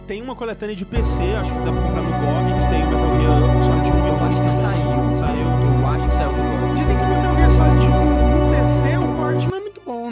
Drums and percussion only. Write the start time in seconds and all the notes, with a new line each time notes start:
0.95 taiko
1.76 taiko
2.57 taiko
3.11 taiko
3.92 taiko
5.26 taiko
6.06 taiko
6.87 taiko
7.40 taiko
8.20 taiko